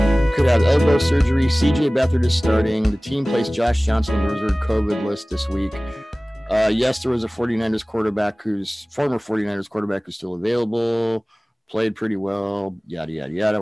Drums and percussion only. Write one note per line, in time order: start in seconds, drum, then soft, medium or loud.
0.39 closed hi-hat medium
0.59 closed hi-hat soft
0.79 closed hi-hat medium
1.01 cross-stick medium
1.20 kick loud
1.20 cross-stick loud
1.20 closed hi-hat medium
1.42 closed hi-hat medium
1.62 closed hi-hat medium
2.02 closed hi-hat medium
2.23 closed hi-hat medium
2.43 closed hi-hat medium
2.85 kick loud
2.85 cross-stick loud
2.85 closed hi-hat medium
3.06 closed hi-hat soft
3.25 cross-stick medium
3.25 open hi-hat medium
3.67 closed hi-hat medium
3.88 closed hi-hat soft
4.08 closed hi-hat medium
4.29 closed hi-hat soft
4.49 kick loud
4.49 cross-stick loud
4.49 closed hi-hat medium
4.70 closed hi-hat medium
4.90 closed hi-hat medium
5.31 closed hi-hat medium
5.51 closed hi-hat medium
5.72 closed hi-hat medium
5.93 closed hi-hat soft
6.13 kick loud
6.13 cross-stick loud
6.13 closed hi-hat medium
6.35 closed hi-hat medium
6.54 open hi-hat medium
6.75 closed hi-hat soft
6.95 closed hi-hat medium
7.16 closed hi-hat medium
7.36 closed hi-hat medium
7.77 kick loud
7.77 cross-stick loud
7.77 closed hi-hat medium
7.99 closed hi-hat medium
8.19 closed hi-hat medium
8.59 closed hi-hat medium
8.80 closed hi-hat medium
9.00 closed hi-hat medium
9.22 closed hi-hat soft
9.42 kick loud
9.42 snare medium
9.63 snare medium
9.83 mid tom medium
10.04 snare medium